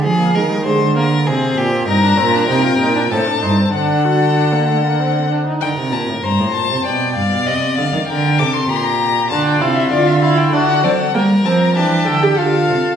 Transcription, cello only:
\new Staff \with { instrumentName = "Cello" } { \clef bass \time 3/4 \key c \minor \tempo 4 = 97 f8 ees8 d4 c8 bes,8 | \key g \minor g,8 bes,8 c8 bes,8 a,8 g,8 | d2~ d8 r8 | d16 c16 bes,16 a,16 g,16 a,16 bes,16 c16 b,8 g,16 b,16 |
c8 d16 ees16 d8 c8 bes,4 | d8 c8 d4 d8 fis8 | g8 f8 e8 d8 d8 c8 | }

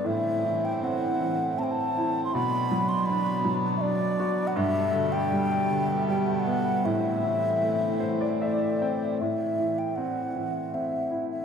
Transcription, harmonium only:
\new Staff \with { instrumentName = "Harmonium" } { \clef bass \time 3/4 \key a \dorian \tempo 4 = 79 << { <e c'>2. | <fis d'>2. | <g a>2. | <e c'>2. |
r2. | } \\ { a,2. | b,2.~ | b,2. | a,2. |
r2. | } >> }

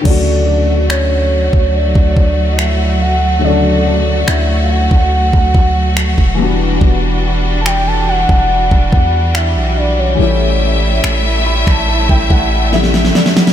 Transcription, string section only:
\new Staff \with { instrumentName = "String section" } { \time 4/4 \key d \major \tempo 4 = 71 <fis a fis'>1~ | <fis a fis'>2.~ <fis a fis'>8 <e g d'>8~ | <e g d'>1 | <a e' e''>1 | }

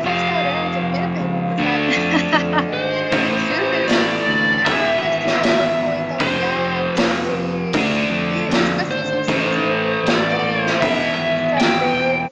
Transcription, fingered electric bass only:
\new Staff \with { instrumentName = "Fingered electric bass" } { \clef bass \time 4/4 \key a \minor \tempo 4 = 78 f,,8 f,,8 f,,8 cis,8 d,8 f,8 f,8 gis,,8 | a,,8 a,,8 a,,8 d,8 e,,8 gis,,8 gis,,8 gis,,8 | f,,8 f,,8 f,,8 f,,8 d,8 f,8 f,8 gis,,8 | a,,8 a,,8 a,,8 a,,8 e,,8 gis,,8 gis,,8 e,,8 | }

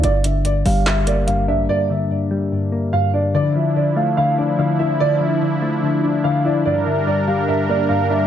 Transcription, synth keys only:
\new Staff \with { instrumentName = "Synth keys" } { \clef bass \time 4/4 \key d \minor \tempo 4 = 145 g,8 d8 g,8 g8 g,8 bes8 g,8 d'8 | g,8 d8 g,8 g8 g,8 bes8 g,8 d'8 | d8 f8 d8 a8 d8 d'8 d8 e'8 | d8 f8 d8 a8 d8 d'8 d8 e'8 |
g,8 d8 g,8 g8 g,8 bes8 g,8 d'8 | }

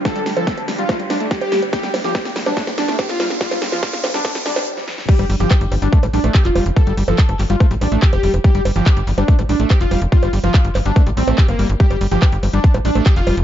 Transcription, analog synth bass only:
\new Staff \with { instrumentName = "Analog synth bass" } { \clef bass \time 4/4 \key c \dorian \tempo 4 = 143 r1 | r1 | r1 | r16 g,,16 g,,16 g,,16 r16 g,,16 g,,16 g,,16 r16 a,,16 a,,16 a,,16 r16 f,,16 f,,16 f,,16 |
r16 g,,16 g,,16 g,,16 r16 g,,16 g,,16 g,,16 r16 a,,16 a,,16 a,,16 r16 f,,16 f,,16 f,,16 | r16 g,,16 g,,16 g,,16 r16 g,,16 g,,16 g,,16 r16 a,,16 a,,16 a,,16 r16 f,,16 f,,16 f,,16 | r16 g,,16 g,,16 g,,16 r16 g,,16 g,,16 g,,16 r16 a,,16 a,,16 a,,16 r16 g,,16 g,,16 g,,16 | r16 g,,16 g,,16 g,,16 r16 g,,16 g,,16 g,,16 r16 a,,16 a,,16 a,,16 r16 f,,16 f,,16 f,,16 | }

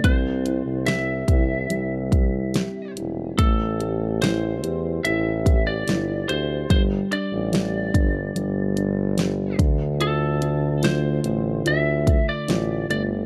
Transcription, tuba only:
\new Staff \with { instrumentName = "Tuba" } { \clef bass \time 4/4 \key a \minor \tempo 4 = 72 c,8. c,8. c,8 c,4~ c,16 r16 e,,8 | a,,4. e,8 a,,4 g,,8 d,8 | g,,8 r16 a,,8. g,,8 g,,4. d,8~ | d,4. a,,8 d,8. r16 a,,8 g,,8 | }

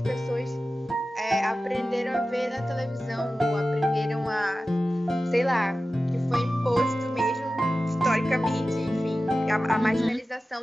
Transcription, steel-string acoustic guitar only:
\new Staff \with { instrumentName = "Steel-string acoustic guitar" } { \time 4/4 \key a \phrygian \tempo 4 = 71 << { bes'2 bes2 | a'2 c'2 | c'4 c'8. e'16 c'16 a'8. c'8. e'16 | } \\ { c4 r8 g4. bes,8 c8 | d4 r8 f4. c8 bes,8 | a,8 a8 e8 a8 a,8 a8 e8 a8 | } >> }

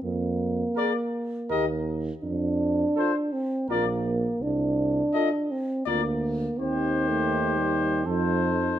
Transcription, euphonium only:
\new Staff \with { instrumentName = "Euphonium" } { \time 3/4 \key bes \major \tempo 4 = 82 bes2~ bes8 r8 | d'4. c'8 bes4 | d'4. c'8 bes4 | \tuplet 3/2 { c'4 a8~ a8 g4 } f8 r8 | }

